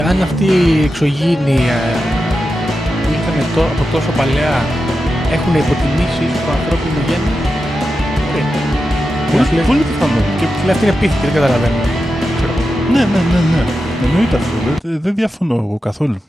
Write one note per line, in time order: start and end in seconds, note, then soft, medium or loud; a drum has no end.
0.00 0.10 A2 medium
0.00 0.10 E3 medium
0.10 0.26 D2 loud
0.10 0.29 D3 medium
0.10 0.29 A3 medium
0.10 0.30 D4 medium
0.10 kick loud
0.10 open hi-hat medium
0.30 0.45 D2 medium
0.30 0.46 D3 medium
0.30 0.47 A3 medium
0.47 0.64 D2 medium
0.47 0.65 D3 medium
0.47 0.65 A3 medium
0.47 0.66 D4 loud
0.47 snare loud
0.47 open hi-hat medium
0.66 0.81 A1 medium
0.66 0.84 A2 medium
0.66 0.84 E3 medium
0.66 0.84 A3 loud
0.66 kick loud
0.83 kick loud
0.83 crash loud
1.22 1.57 C#4 medium
1.22 1.60 C#5 medium
1.57 1.72 A1 loud
1.57 1.96 A2 medium
1.57 1.96 E3 loud
1.57 1.97 A3 medium
1.57 1.93 E4 medium
1.57 1.96 E5 loud
1.57 kick loud
1.57 crash loud
1.57 crash medium
1.76 1.91 A1 medium
1.76 crash medium
1.94 2.10 A1 medium
1.94 2.12 A2 medium
1.94 2.14 E3 loud
1.94 2.14 A3 medium
1.94 2.30 F#4 medium
1.94 2.34 F#5 loud
1.94 snare loud
1.94 crash medium
2.12 2.27 A1 medium
2.12 2.31 A2 medium
2.12 2.32 E3 medium
2.12 2.31 A3 medium
2.12 kick medium
2.12 crash medium
2.31 2.45 A1 loud
2.31 2.67 A2 loud
2.31 2.69 E3 loud
2.31 2.69 A3 loud
2.31 2.50 G#4 medium
2.31 2.50 G#5 loud
2.31 kick loud
2.31 crash medium
2.50 2.64 A1 loud
2.50 2.69 F#4 medium
2.50 2.71 F#5 medium
2.50 crash medium
2.67 2.82 A1 loud
2.67 2.85 A2 medium
2.67 2.86 E3 loud
2.67 2.86 A3 loud
2.67 2.87 E4 medium
2.67 snare loud
2.67 crash medium
2.72 2.92 E5 medium
2.86 3.00 A1 medium
2.86 3.04 A2 medium
2.86 3.06 E3 medium
2.86 3.06 A3 medium
2.86 3.06 C#4 medium
2.86 kick medium
2.86 crash medium
2.92 3.08 C#5 medium
3.04 3.19 A1 loud
3.04 3.40 A2 loud
3.04 3.42 E3 loud
3.04 3.42 A3 loud
3.04 3.41 E4 medium
3.04 kick loud
3.04 crash loud
3.09 3.42 E5 medium
3.21 3.36 A1 loud
3.21 crash medium
3.41 3.69 A1 medium
3.41 3.58 A2 medium
3.41 3.59 E3 loud
3.41 3.59 A3 medium
3.41 snare loud
3.41 crash loud
3.59 3.76 A2 medium
3.59 3.78 E3 medium
3.59 3.77 A3 medium
3.59 kick medium
3.59 crash medium
3.77 3.92 A1 loud
3.77 4.14 A2 loud
3.77 4.16 E3 loud
3.77 4.15 A3 loud
3.77 kick loud
3.77 crash medium
3.95 4.10 A1 medium
3.95 crash medium
4.13 4.28 A1 loud
4.13 4.32 A2 medium
4.13 4.33 E3 loud
4.13 4.33 A3 loud
4.13 snare loud
4.13 crash medium
4.32 4.47 E1 medium
4.32 4.52 E2 loud
4.32 4.52 B2 loud
4.32 4.53 E3 loud
4.32 kick loud
4.32 crash loud
4.50 4.64 E1 loud
4.50 4.87 E2 medium
4.50 4.86 B2 loud
4.50 4.70 D4 medium
4.50 4.71 D5 medium
4.50 crash medium
4.54 4.88 E3 loud
4.69 4.83 E1 medium
4.69 5.05 E4 medium
4.69 5.08 E5 loud
4.69 crash medium
4.87 5.02 E1 medium
4.87 5.07 E2 medium
4.87 5.07 B2 medium
4.87 5.08 E3 loud
4.87 snare loud
4.87 crash medium
5.06 5.20 E1 medium
5.06 5.25 E2 medium
5.06 5.25 B2 medium
5.06 5.26 E3 medium
5.06 5.25 F#4 medium
5.06 5.25 F#5 medium
5.06 kick medium
5.06 crash medium
5.24 5.39 E1 loud
5.24 5.63 E2 loud
5.24 5.63 B2 loud
5.24 5.63 E3 loud
5.24 5.43 E4 medium
5.24 5.45 E5 loud
5.24 kick loud
5.24 crash medium
5.42 5.57 E1 medium
5.42 5.61 G#4 medium
5.42 5.63 G#5 loud
5.42 crash medium
5.60 5.75 E1 medium
5.60 5.81 E2 medium
5.60 5.81 B2 medium
5.60 5.79 F#4 medium
5.60 5.82 F#5 medium
5.60 snare loud
5.60 crash medium
5.65 5.82 E3 loud
5.79 5.94 E1 medium
5.79 5.98 E2 medium
5.79 5.99 B2 medium
5.79 5.98 E4 medium
5.79 5.99 E5 medium
5.79 kick medium
5.79 crash medium
5.83 6.00 E3 loud
5.98 6.13 E1 loud
5.98 6.35 E2 loud
5.98 6.34 B2 loud
5.98 6.36 E3 loud
5.98 6.69 E4 medium
5.98 6.69 E5 medium
5.98 kick loud
5.98 crash medium
6.16 6.30 E1 medium
6.16 crash medium
6.34 6.62 E1 medium
6.34 6.53 E2 medium
6.34 6.54 B2 medium
6.34 6.53 E3 loud
6.34 snare loud
6.34 crash medium
6.53 6.70 E2 medium
6.53 6.71 B2 medium
6.53 6.71 E3 medium
6.53 kick medium
6.53 crash medium
6.71 6.85 E1 loud
6.71 7.07 E2 loud
6.71 7.08 B2 loud
6.71 7.09 E3 loud
6.71 kick loud
6.71 crash loud
6.90 7.04 E1 medium
6.90 crash medium
7.07 7.21 E1 medium
7.07 7.27 E2 medium
7.07 7.27 B2 loud
7.07 7.28 E3 loud
7.07 snare loud
7.07 crash loud
7.26 7.47 E1 medium
7.26 7.45 E2 medium
7.26 7.45 B2 medium
7.26 7.45 E3 medium
7.26 kick medium
7.26 crash medium
7.45 7.59 D2 loud
7.45 7.82 D3 loud
7.45 7.83 A3 loud
7.45 7.84 D4 loud
7.45 7.63 F#4 medium
7.45 7.63 F#5 loud
7.45 kick loud
7.45 crash medium
7.63 7.77 D2 medium
7.63 7.98 G#4 medium
7.63 7.99 G#5 loud
7.63 crash medium
7.81 7.95 D2 medium
7.81 7.99 D3 medium
7.81 8.00 A3 medium
7.81 8.01 D4 loud
7.81 snare loud
7.81 crash medium
7.99 8.13 D2 medium
7.99 8.17 D3 medium
7.99 8.18 A3 medium
7.99 8.19 D4 medium
7.99 8.17 A4 medium
7.99 8.17 A5 medium
7.99 kick medium
7.99 crash medium
8.16 8.31 D2 loud
8.16 8.53 D3 loud
8.16 8.54 A3 loud
8.16 8.56 D4 loud
8.16 8.35 F#4 medium
8.16 8.36 F#5 loud
8.16 kick loud
8.16 crash medium
8.35 8.49 D2 medium
8.35 8.52 A4 medium
8.35 8.52 A5 medium
8.35 crash medium
8.52 8.68 D2 medium
8.52 8.71 D3 medium
8.52 8.72 A3 medium
8.52 8.73 D4 medium
8.52 8.71 G#4 medium
8.52 8.71 G#5 loud
8.52 snare loud
8.52 crash medium
8.72 8.86 D2 medium
8.72 8.90 D3 medium
8.72 8.91 A3 medium
8.72 8.93 D4 medium
8.72 8.90 F#4 medium
8.72 8.93 F#5 medium
8.72 kick medium
8.72 crash medium
8.91 9.05 D2 loud
8.91 9.27 D3 medium
8.91 9.29 A3 loud
8.91 9.30 D4 loud
8.91 9.61 F#4 medium
8.91 9.62 F#5 medium
8.91 kick loud
8.91 crash medium
9.10 9.24 D2 medium
9.10 crash medium
9.28 9.55 D2 medium
9.28 9.46 D3 medium
9.28 9.47 A3 medium
9.28 9.49 D4 medium
9.28 snare loud
9.28 crash loud
9.46 9.64 D3 medium
9.46 9.65 A3 loud
9.46 9.65 D4 medium
9.46 kick medium
9.46 crash medium
9.64 9.78 D2 medium
9.64 10.01 D3 loud
9.64 10.01 A3 loud
9.64 10.02 D4 loud
9.64 kick loud
9.64 crash medium
9.82 9.97 D2 medium
9.82 crash medium
10.00 10.16 F#1 loud
10.00 10.19 D3 medium
10.00 10.19 A3 medium
10.00 10.36 D4 medium
10.00 10.20 D4 medium
10.00 10.39 D5 medium
10.00 snare loud
10.00 crash medium
10.19 10.34 G1 medium
10.19 10.38 G2 loud
10.19 10.38 D3 loud
10.19 10.39 G3 loud
10.19 kick loud
10.19 crash medium
10.38 10.51 G1 loud
10.38 10.74 G2 loud
10.38 10.75 D3 loud
10.38 10.76 G3 loud
10.38 10.66 F#4 medium
10.38 10.65 F#5 loud
10.38 crash loud
10.56 10.70 G1 medium
10.56 crash medium
10.68 10.74 F#5 medium
10.74 10.88 G1 medium
10.74 10.92 G2 medium
10.74 10.93 D3 loud
10.74 10.93 G3 medium
10.74 11.09 G4 medium
10.74 11.09 G5 loud
10.74 snare loud
10.74 crash medium
10.93 11.06 G1 medium
10.93 11.09 G2 medium
10.93 11.10 D3 medium
10.93 11.11 G3 loud
10.93 kick medium
10.93 crash medium
11.11 11.25 G1 loud
11.11 11.45 G2 loud
11.11 11.46 D3 loud
11.11 11.47 G3 loud
11.11 11.46 E4 medium
11.11 11.49 E5 medium
11.11 kick loud
11.11 crash medium
11.30 11.44 G1 medium
11.30 crash medium
11.46 11.63 G1 medium
11.46 11.65 G2 medium
11.46 11.65 D3 medium
11.46 11.66 G3 medium
11.46 11.82 D4 medium
11.46 11.82 D5 medium
11.46 snare loud
11.46 crash medium
11.66 11.80 G1 medium
11.66 11.83 G2 medium
11.66 11.84 D3 loud
11.66 11.84 G3 medium
11.66 kick medium
11.66 crash medium
11.84 11.98 E1 loud
11.84 12.19 E2 loud
11.84 12.20 B2 loud
11.84 12.21 E3 loud
11.84 12.91 E4 medium
11.84 12.59 E5 medium
11.84 kick loud
11.84 crash medium
12.03 12.17 E1 medium
12.03 crash medium
12.21 12.49 E1 medium
12.21 12.36 E2 medium
12.21 12.37 B2 medium
12.21 12.39 E3 medium
12.21 snare loud
12.21 crash medium
12.37 12.55 E2 medium
12.37 12.56 B2 medium
12.37 12.56 E3 medium
12.37 kick loud
12.37 crash medium
12.57 12.71 E1 medium
12.57 12.91 E2 loud
12.57 12.91 B2 loud
12.57 12.92 E3 loud
12.57 12.91 D5 medium
12.57 kick loud
12.57 snare medium
12.76 12.90 E1 loud
12.92 13.08 E1 loud
12.92 13.09 E2 medium
12.92 13.10 B2 medium
12.92 13.11 E3 medium
12.92 snare loud
13.10 13.31 E1 medium
13.10 13.27 E2 medium
13.10 13.27 B2 medium
13.10 13.29 E3 medium
13.10 snare loud
13.28 13.43 E1 loud
13.28 13.48 E2 medium
13.28 13.48 B2 loud
13.28 13.49 E3 loud
13.28 kick loud
13.28 crash loud
13.48 13.61 E1 medium
13.48 13.65 E2 medium
13.48 13.66 B2 medium
13.48 13.67 E3 medium
13.59 kick medium
13.66 13.91 E1 medium
13.66 13.85 E2 loud
13.66 13.85 B2 medium
13.66 13.86 E3 loud
13.66 snare loud
13.66 open hi-hat medium
13.85 14.03 E2 medium
13.85 14.03 B2 medium
13.85 14.04 E3 medium
14.03 14.17 E1 medium
14.03 14.22 E2 medium
14.03 14.22 B2 loud
14.03 14.23 E3 loud
14.03 kick loud
14.03 open hi-hat medium
14.22 14.40 E2 medium
14.22 14.36 E2 medium
14.22 14.40 B2 medium
14.22 14.42 E3 loud
14.32 kick medium
14.40 14.53 E1 medium
14.40 14.59 E2 loud
14.40 14.59 B2 loud
14.40 14.60 E3 loud
14.40 snare loud
14.40 open hi-hat medium
14.59 14.72 E1 medium
14.59 14.75 E2 medium
14.59 14.76 B2 medium
14.59 14.77 E3 medium
14.76 14.80 E2 medium